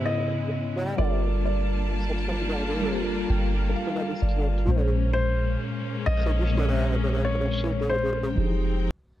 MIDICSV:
0, 0, Header, 1, 5, 480
1, 0, Start_track
1, 0, Tempo, 923077
1, 512, Time_signature, 4, 2, 24, 8
1, 4632, End_track
2, 0, Start_track
2, 0, Title_t, "Grand piano"
2, 0, Program_c, 0, 0
2, 29, Note_on_c, 0, 75, 87
2, 511, Note_on_c, 0, 74, 93
2, 525, Note_off_c, 0, 75, 0
2, 734, Note_off_c, 0, 74, 0
2, 756, Note_on_c, 0, 74, 79
2, 2173, Note_off_c, 0, 74, 0
2, 2670, Note_on_c, 0, 72, 98
2, 3130, Note_off_c, 0, 72, 0
2, 3152, Note_on_c, 0, 75, 101
2, 3768, Note_on_c, 0, 73, 88
2, 3790, Note_off_c, 0, 75, 0
2, 4105, Note_on_c, 0, 72, 90
2, 4121, Note_off_c, 0, 73, 0
2, 4632, Note_off_c, 0, 72, 0
2, 4632, End_track
3, 0, Start_track
3, 0, Title_t, "Tine electric piano"
3, 0, Program_c, 1, 4
3, 0, Control_c, 1, 64, 127
3, 0, Note_on_c, 1, 49, 70
3, 0, Note_on_c, 1, 59, 63
3, 0, Note_on_c, 1, 64, 63
3, 0, Note_on_c, 1, 73, 77
3, 332, Note_off_c, 1, 49, 0
3, 336, Note_off_c, 1, 59, 0
3, 340, Note_off_c, 1, 64, 0
3, 344, Note_off_c, 1, 73, 0
3, 500, Note_on_c, 1, 55, 68
3, 508, Note_on_c, 1, 65, 67
3, 516, Note_on_c, 1, 69, 60
3, 518, Control_c, 1, 64, 0
3, 524, Note_on_c, 1, 70, 80
3, 600, Control_c, 1, 64, 127
3, 1293, Note_off_c, 1, 55, 0
3, 1296, Note_off_c, 1, 65, 0
3, 1300, Note_off_c, 1, 69, 0
3, 1305, Note_off_c, 1, 70, 0
3, 1462, Note_on_c, 1, 55, 86
3, 1470, Note_on_c, 1, 65, 75
3, 1477, Note_on_c, 1, 69, 74
3, 1486, Note_on_c, 1, 70, 96
3, 1716, Note_on_c, 1, 79, 66
3, 1937, Note_off_c, 1, 79, 0
3, 1955, Note_on_c, 1, 77, 70
3, 2176, Note_off_c, 1, 77, 0
3, 2194, Note_on_c, 1, 74, 67
3, 2253, Note_off_c, 1, 55, 0
3, 2257, Note_off_c, 1, 65, 0
3, 2261, Note_off_c, 1, 69, 0
3, 2265, Note_off_c, 1, 70, 0
3, 2416, Note_off_c, 1, 74, 0
3, 2421, Note_on_c, 1, 46, 83
3, 2429, Note_on_c, 1, 56, 76
3, 2437, Note_on_c, 1, 61, 76
3, 2438, Control_c, 1, 64, 0
3, 2446, Note_on_c, 1, 72, 95
3, 2536, Control_c, 1, 64, 127
3, 3213, Note_off_c, 1, 46, 0
3, 3217, Note_off_c, 1, 56, 0
3, 3221, Note_off_c, 1, 61, 0
3, 3225, Note_off_c, 1, 72, 0
3, 3382, Note_on_c, 1, 46, 67
3, 3390, Note_on_c, 1, 56, 65
3, 3399, Note_on_c, 1, 60, 51
3, 3406, Note_on_c, 1, 73, 75
3, 3432, Note_on_c, 1, 61, 62
3, 3435, Note_off_c, 1, 60, 0
3, 4173, Note_off_c, 1, 46, 0
3, 4177, Note_off_c, 1, 56, 0
3, 4185, Note_off_c, 1, 73, 0
3, 4198, Note_off_c, 1, 61, 0
3, 4342, Note_on_c, 1, 53, 70
3, 4349, Note_on_c, 1, 63, 64
3, 4357, Control_c, 1, 64, 0
3, 4358, Note_on_c, 1, 67, 64
3, 4365, Note_on_c, 1, 68, 75
3, 4458, Control_c, 1, 64, 127
3, 4632, Note_off_c, 1, 53, 0
3, 4632, Note_off_c, 1, 63, 0
3, 4632, Note_off_c, 1, 67, 0
3, 4632, Note_off_c, 1, 68, 0
3, 4632, End_track
4, 0, Start_track
4, 0, Title_t, "String section"
4, 0, Program_c, 2, 48
4, 0, Note_on_c, 2, 49, 78
4, 0, Note_on_c, 2, 56, 74
4, 0, Note_on_c, 2, 59, 72
4, 0, Note_on_c, 2, 61, 70
4, 0, Note_on_c, 2, 64, 88
4, 492, Note_off_c, 2, 49, 0
4, 492, Note_off_c, 2, 56, 0
4, 493, Note_off_c, 2, 59, 0
4, 493, Note_off_c, 2, 61, 0
4, 493, Note_off_c, 2, 64, 0
4, 511, Note_on_c, 2, 55, 79
4, 511, Note_on_c, 2, 65, 73
4, 512, Note_on_c, 2, 58, 82
4, 512, Note_on_c, 2, 62, 70
4, 512, Note_on_c, 2, 81, 70
4, 2412, Note_off_c, 2, 55, 0
4, 2412, Note_off_c, 2, 65, 0
4, 2412, Note_off_c, 2, 81, 0
4, 2413, Note_off_c, 2, 58, 0
4, 2413, Note_off_c, 2, 62, 0
4, 2433, Note_on_c, 2, 56, 76
4, 2433, Note_on_c, 2, 58, 70
4, 2433, Note_on_c, 2, 61, 86
4, 4333, Note_off_c, 2, 56, 0
4, 4333, Note_off_c, 2, 58, 0
4, 4333, Note_off_c, 2, 61, 0
4, 4351, Note_on_c, 2, 56, 89
4, 4352, Note_on_c, 2, 53, 82
4, 4352, Note_on_c, 2, 60, 68
4, 4353, Note_on_c, 2, 63, 71
4, 4353, Note_on_c, 2, 79, 71
4, 4632, Note_off_c, 2, 53, 0
4, 4632, Note_off_c, 2, 56, 0
4, 4632, Note_off_c, 2, 60, 0
4, 4632, Note_off_c, 2, 63, 0
4, 4632, Note_off_c, 2, 79, 0
4, 4632, End_track
5, 0, Start_track
5, 0, Title_t, "808-style bass"
5, 0, Program_c, 3, 38
5, 0, Note_on_c, 3, 44, 105
5, 491, Note_off_c, 3, 44, 0
5, 513, Note_on_c, 3, 31, 109
5, 1691, Note_off_c, 3, 31, 0
5, 1713, Note_on_c, 3, 31, 99
5, 1943, Note_off_c, 3, 31, 0
5, 2194, Note_on_c, 3, 31, 98
5, 2423, Note_off_c, 3, 31, 0
5, 2433, Note_on_c, 3, 34, 104
5, 2893, Note_off_c, 3, 34, 0
5, 3155, Note_on_c, 3, 34, 102
5, 4332, Note_off_c, 3, 34, 0
5, 4353, Note_on_c, 3, 29, 103
5, 4632, Note_off_c, 3, 29, 0
5, 4632, End_track
0, 0, End_of_file